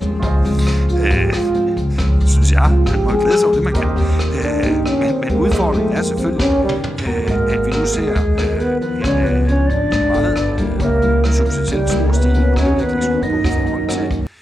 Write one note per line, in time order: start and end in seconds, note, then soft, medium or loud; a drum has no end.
0.00 0.10 D#2 medium
0.00 0.20 G2 medium
0.00 0.40 F3 medium
0.00 0.41 G#3 medium
0.00 0.41 C4 medium
0.00 0.18 F4 soft
0.00 0.22 G4 soft
0.00 0.22 A#4 soft
0.00 0.23 C#5 soft
0.00 kick soft
0.00 closed hi-hat soft
0.19 0.43 C#2 medium
0.19 1.08 C#3 medium
0.19 3.70 F4 medium
0.19 3.71 G#4 medium
0.19 3.71 C5 medium
0.19 kick medium
0.19 closed hi-hat medium
0.25 3.72 D#5 medium
0.44 1.06 C#2 medium
0.44 1.07 F3 medium
0.44 1.07 G#3 medium
0.44 1.07 C4 medium
0.44 closed hi-hat soft
0.67 cross-stick medium
0.67 closed hi-hat soft
0.89 1.15 F4 medium
0.89 kick soft
0.89 closed hi-hat soft
1.10 1.31 G#1 medium
1.10 1.96 G#2 medium
1.10 1.39 F3 medium
1.10 1.39 G#3 medium
1.10 1.39 C4 medium
1.10 kick medium
1.10 closed hi-hat medium
1.14 1.34 G4 medium
1.33 1.75 F4 medium
1.33 cross-stick medium
1.33 closed hi-hat soft
1.54 1.83 F3 medium
1.54 1.83 G#3 medium
1.54 1.83 C4 medium
1.54 closed hi-hat soft
1.77 1.87 C#2 medium
1.77 kick soft
1.77 closed hi-hat soft
1.97 2.19 C#2 medium
1.97 2.84 C#3 medium
1.97 2.42 F3 medium
1.97 2.42 G#3 medium
1.97 2.42 C4 medium
1.97 kick medium
1.97 cross-stick medium
1.97 closed hi-hat medium
2.20 2.83 C#2 medium
2.20 closed hi-hat soft
2.42 closed hi-hat soft
2.64 3.05 F3 medium
2.64 3.05 G#3 medium
2.64 3.05 C4 medium
2.64 kick soft
2.64 closed hi-hat soft
2.69 2.92 F4 medium
2.86 3.07 G#1 medium
2.86 3.73 G#2 medium
2.86 kick medium
2.86 cross-stick medium
2.86 closed hi-hat medium
2.91 3.13 G4 medium
3.08 3.73 F3 medium
3.08 3.73 G#3 medium
3.08 3.74 C4 medium
3.08 3.54 G#4 loud
3.08 closed hi-hat soft
3.31 cross-stick medium
3.31 closed hi-hat soft
3.53 3.63 C#2 medium
3.53 kick soft
3.53 closed hi-hat soft
3.72 3.95 D#2 loud
3.72 4.61 D#3 medium
3.72 3.94 A#3 medium
3.72 3.94 C4 medium
3.72 5.45 G4 medium
3.72 5.47 A#4 medium
3.72 5.48 C5 medium
3.72 kick medium
3.72 closed hi-hat medium
3.76 3.94 G4 medium
3.76 5.49 D#5 medium
3.96 4.59 D#2 medium
3.96 4.59 A#3 medium
3.96 4.59 C4 medium
3.96 4.60 G4 medium
3.96 closed hi-hat soft
4.19 cross-stick medium
4.19 closed hi-hat soft
4.41 4.67 D4 loud
4.41 kick soft
4.41 closed hi-hat soft
4.63 4.84 G2 medium
4.63 5.49 D#3 medium
4.63 5.26 A#3 medium
4.63 5.26 C4 soft
4.63 4.89 D#4 medium
4.63 5.26 G4 medium
4.63 kick medium
4.63 closed hi-hat medium
4.86 5.12 C#4 loud
4.86 cross-stick medium
4.86 closed hi-hat soft
5.08 5.33 C4 medium
5.08 closed hi-hat soft
5.29 5.39 D#2 medium
5.29 5.70 G#3 medium
5.29 5.55 A#3 medium
5.29 5.70 D#4 medium
5.29 5.71 G4 medium
5.29 kick soft
5.29 closed hi-hat soft
5.46 6.34 G4 medium
5.50 5.72 F2 loud
5.50 6.37 F3 medium
5.50 5.74 G#3 medium
5.50 6.38 C5 soft
5.50 6.38 D#5 medium
5.50 kick medium
5.50 cross-stick medium
5.50 closed hi-hat medium
5.72 6.35 F2 medium
5.72 6.35 G#3 medium
5.72 5.99 A3 medium
5.72 6.35 D#4 medium
5.72 6.36 G4 medium
5.72 closed hi-hat soft
5.96 6.18 A#3 medium
5.96 closed hi-hat soft
6.17 6.43 C4 medium
6.17 kick soft
6.17 closed hi-hat soft
6.36 6.60 D#2 loud
6.36 7.24 D#3 medium
6.36 7.01 B3 medium
6.36 7.02 C#4 medium
6.36 7.24 G4 soft
6.36 7.02 G4 medium
6.36 7.25 A#4 soft
6.36 kick medium
6.36 snare soft
6.40 6.63 C#4 loud
6.40 7.26 B4 soft
6.40 7.27 C#5 medium
6.64 6.76 G3 medium
6.69 high tom medium
6.84 mid tom medium
6.98 mid tom medium
7.05 7.16 D#2 medium
7.05 7.46 B3 medium
7.05 7.46 F#4 medium
7.05 7.47 A#4 medium
7.24 7.90 G#1 medium
7.24 8.13 G#3 soft
7.24 8.99 F#4 soft
7.24 9.00 A#4 soft
7.24 7.68 A#4 medium
7.24 kick medium
7.24 closed hi-hat medium
7.28 7.69 A#3 medium
7.28 9.02 D#5 medium
7.49 closed hi-hat soft
7.70 7.96 A#3 medium
7.70 8.16 B3 medium
7.70 8.16 F#4 medium
7.70 7.94 A#4 medium
7.70 8.17 A#4 medium
7.70 cross-stick medium
7.70 closed hi-hat soft
7.92 8.14 D#2 medium
7.92 8.62 G#3 medium
7.92 8.60 G#4 medium
7.92 closed hi-hat soft
8.15 8.36 D#2 medium
8.15 9.02 D#3 medium
8.15 kick medium
8.15 closed hi-hat medium
8.37 9.00 D#2 medium
8.37 8.78 B3 medium
8.37 8.78 F#4 medium
8.37 8.79 A#4 medium
8.37 cross-stick medium
8.37 closed hi-hat soft
8.58 8.81 B3 loud
8.58 8.80 B4 medium
8.58 closed hi-hat soft
8.80 9.44 F3 medium
8.80 9.05 B3 medium
8.80 9.44 B3 medium
8.80 9.03 B4 medium
8.80 closed hi-hat soft
9.02 9.66 C#2 medium
9.02 9.90 C#3 medium
9.02 9.28 C#4 loud
9.02 10.32 F4 medium
9.02 10.33 G#4 soft
9.02 10.34 B4 soft
9.02 9.25 C#5 medium
9.02 kick medium
9.02 cross-stick medium
9.02 closed hi-hat medium
9.07 10.35 D5 medium
9.24 9.48 B3 medium
9.24 9.44 B4 medium
9.24 closed hi-hat soft
9.45 9.92 F3 medium
9.45 9.92 B3 medium
9.45 9.92 D4 medium
9.45 9.68 C#5 medium
9.45 closed hi-hat soft
9.49 9.72 C#4 loud
9.67 9.90 G#1 medium
9.67 10.56 D5 medium
9.67 closed hi-hat soft
9.71 10.58 D4 loud
9.92 10.12 G#1 medium
9.92 10.34 G#2 medium
9.92 kick medium
9.92 cross-stick medium
9.92 closed hi-hat medium
10.13 10.34 G#1 medium
10.13 10.54 B3 medium
10.13 10.54 F4 medium
10.13 10.55 A4 medium
10.13 closed hi-hat soft
10.36 10.77 G1 medium
10.36 10.80 A4 soft
10.36 10.80 B4 medium
10.36 10.81 D5 medium
10.36 cross-stick medium
10.36 closed hi-hat soft
10.58 11.01 G3 medium
10.58 11.01 A#3 medium
10.58 11.02 E4 medium
10.58 kick medium
10.58 closed hi-hat soft
10.77 11.42 C#2 loud
10.77 11.66 C#3 medium
10.77 12.08 G4 soft
10.77 11.20 A#4 medium
10.77 12.09 A#4 soft
10.77 12.10 C#5 soft
10.77 kick medium
10.77 closed hi-hat medium
10.82 11.22 A#3 loud
10.82 12.11 E5 medium
11.02 11.20 G3 medium
11.02 11.21 A#3 medium
11.02 11.21 E4 medium
11.02 closed hi-hat soft
11.24 11.68 G3 medium
11.24 11.68 A#3 medium
11.24 11.46 A#3 medium
11.24 11.68 E4 medium
11.24 11.44 A#4 medium
11.24 cross-stick medium
11.24 closed hi-hat soft
11.45 11.66 C#2 medium
11.45 11.66 A#4 medium
11.45 closed hi-hat soft
11.49 11.68 A#3 medium
11.68 11.88 C#2 medium
11.68 12.54 C#3 medium
11.68 12.17 G3 loud
11.68 12.14 G4 medium
11.68 kick medium
11.68 closed hi-hat medium
11.90 12.52 C#2 medium
11.90 12.31 G3 medium
11.90 12.31 A#3 medium
11.90 12.31 E4 medium
11.90 cross-stick medium
11.90 closed hi-hat soft
12.11 12.56 B4 medium
12.11 12.55 C#5 soft
12.11 12.57 E5 soft
12.11 12.53 A#5 soft
12.11 closed hi-hat soft
12.16 12.58 B3 medium
12.34 12.97 A#3 medium
12.34 12.97 C#4 medium
12.34 12.97 F#4 medium
12.34 closed hi-hat soft
12.52 13.18 D#2 loud
12.52 13.42 D#3 medium
12.52 14.27 F#4 soft
12.52 14.27 A#5 soft
12.52 kick medium
12.56 12.84 C#4 loud
12.56 14.27 C#5 soft
12.56 12.81 C#5 medium
12.56 14.27 D#5 medium
12.56 cross-stick medium
12.56 closed hi-hat medium
12.79 13.24 B4 medium
12.79 closed hi-hat soft
12.83 13.28 B3 medium
13.01 13.41 A#3 medium
13.01 13.41 C#4 medium
13.01 13.41 F#4 medium
13.01 closed hi-hat soft
13.22 13.42 F#2 medium
13.22 14.10 D#5 medium
13.22 closed hi-hat soft
13.27 14.12 D#4 loud
13.43 13.65 F#2 medium
13.43 14.27 D#3 medium
13.43 13.84 A#3 medium
13.43 13.84 C#4 medium
13.43 13.85 F#4 medium
13.43 kick medium
13.43 cross-stick medium
13.43 closed hi-hat medium
13.66 14.27 F#2 medium
13.66 closed hi-hat soft
13.88 14.17 A#3 medium
13.88 14.18 C#4 medium
13.88 14.18 F#4 medium
13.88 cross-stick medium
13.88 closed hi-hat soft
14.11 kick medium
14.11 closed hi-hat soft